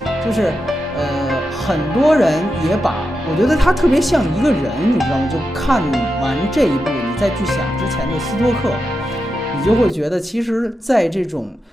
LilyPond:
<<
  \new Staff \with { instrumentName = "Felt piano" } { \time 4/4 \key f \major \tempo 4 = 97 e''4 d''4 c''2~ | c''2. r4 | g''4. f''4. d''4 | c''4 r2. | }
  \new Staff \with { instrumentName = "Analog synth pad" } { \time 4/4 \key f \major << { aes''1~ | aes''1 | c'''1~ | c'''1 | } \\ { <f' c'' d''>1~ | <f' c'' d''>1 | <a' c'' f''>1 | <bes' c'' g''>1 | } >> }
  \new Staff \with { instrumentName = "Clean electric guitar" } { \time 4/4 \key f \major f8 c'8 d'8 aes'8 c'8 d'8 aes'8 c'8 | f8 c'8 d'8 aes'8 c'8 d'8 aes'8 c'8 | <f a'>8 f'8 c'8 a'8 c'8 f'8 a'8 c'8 | <c bes'>8 e'8 bes8 bes'8 g8 e'8 bes'8 bes8 | }
  \new Staff \with { instrumentName = "Overdriven electric guitar" } { \time 4/4 \key f \major <f c' d' aes'>8 <c' d' aes'>8 <f c' d' aes'>8 <c' d' aes'>8 <f c' d' aes'>8 <c' d' aes'>8 <f c' d' aes'>8 <c' d' aes'>8 | <f c' d' aes'>8 <c' d' aes'>8 <f c' d' aes'>8 <c' d' aes'>8 <f c' d' aes'>8 <c' d' aes'>8 <f c' d' aes'>8 <c' d' aes'>8 | <f c' f' a'>8 <c' f' a'>8 <f c' f' a'>8 <c' f' a'>8 <f c' f' a'>8 <c' f' a'>8 <f c' f' a'>8 <c' f' a'>8 | <c g bes e' bes'>8 <bes e' bes'>8 <g bes e' bes'>8 <bes e' bes'>8 <c g bes e' bes'>8 <bes e' bes'>8 <g bes e' bes'>8 <bes e' bes'>8 | }
  \new Staff \with { instrumentName = "Fingered electric bass" } { \clef bass \time 4/4 \key f \major f,,4. f,,4 c,4. | f,,4. f,,4 c,4. | f,,4. c,2 bes,,8 | c,4. g,,2 c,8 | }
>>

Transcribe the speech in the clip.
就是呃，很多人也把我觉得他特别像一个人，你知道吗？就看完这一部，你再去想之前的斯托克，你就会觉得，其实在这种